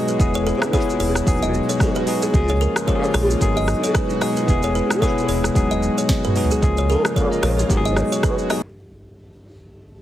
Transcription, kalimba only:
0.09 B4
0.35 C#5
0.47 B4
0.73 C#5
1.00 C#5
1.43 D#5
1.69 C#5
1.96 B4
2.23 G#4
2.50 C#5
2.61 A#4
2.88 C#5
3.15 C#5
3.57 D#5
3.84 C#5
3.95 B4
4.22 D#5
4.37 B4
4.64 C#5
4.75 B4
5.02 C#5
5.29 C#5
5.71 D#5
5.98 C#5
6.25 B4
6.52 G#4
6.78 C#5
6.90 A#4
7.16 C#5
7.43 C#5
7.85 D#5
8.12 C#5
8.24 B4
8.50 D#5

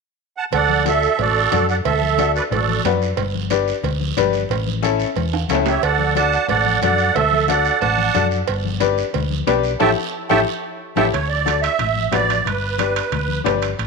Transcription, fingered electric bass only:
0.53 D2
1.19 A1
1.53 F#2
1.86 D2
2.51 A1
2.85 F#2
3.17 G1
3.84 D2
4.17 G1
4.50 A1
5.17 E2
5.50 C#2
5.83 D2
6.50 A1
6.83 F#2
7.16 D2
7.82 A1
8.15 F#2
8.49 G1
9.14 D2
9.47 B1
9.81 A1
10.31 A1
10.97 A1
11.14 D2
11.80 A1
12.13 A1
12.46 G1
13.12 D2
13.45 G1
13.79 A1

